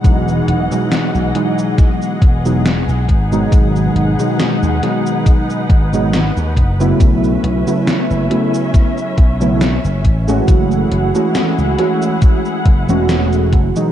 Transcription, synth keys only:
X:1
M:4/4
L:1/16
Q:"Swing 16ths" 1/4=69
K:F#dor
V:1 name="Synth keys" clef=bass
[B,,E,F,G,D]3 [B,,E,F,G,D]3 [B,,E,F,G,D]4 z [B,,E,F,G,D] z3 [B,,D,F,G,D]- | [B,,D,F,G,D]3 [B,,D,F,G,D]3 [B,,D,F,G,D]4 z [B,,D,F,G,D] z3 [C,F,A,B,E]- | [C,F,A,B,E]3 [C,F,A,B,E]3 [C,F,A,B,E]4 z [C,F,A,B,E] z3 [E,G,A,CF]- | [E,G,A,CF]3 [E,G,A,CF]3 [E,G,A,CF]4 z [E,G,A,CF]4 [B,,E,F,G,D] |]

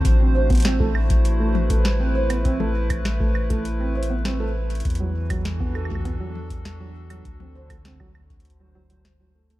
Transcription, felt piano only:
X:1
M:4/4
L:1/16
Q:1/4=100
K:Ephr
V:1 name="Felt piano"
z C c B, C A, z3 A, z A, z C c B, | C A, z3 A, z A, z C c B, C A, z2 | z ^F, z F, z B, A A, B, F, z3 F, z F, | z C c A, C ^F, z3 F, F, F, z F, A, A, |]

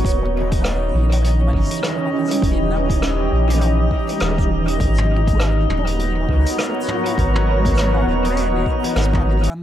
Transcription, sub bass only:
X:1
M:4/4
L:1/8
Q:"Swing 16ths" 1/4=101
K:G#m
V:1 name="Sub bass" clef=bass
D,,,3 A,,,2 =G,,, z2 | D,,,3 A,,,2 z D,,,2 | G,,,3 D,,,2 C,, z2 | G,,,3 D,,,2 z G,,,2 |]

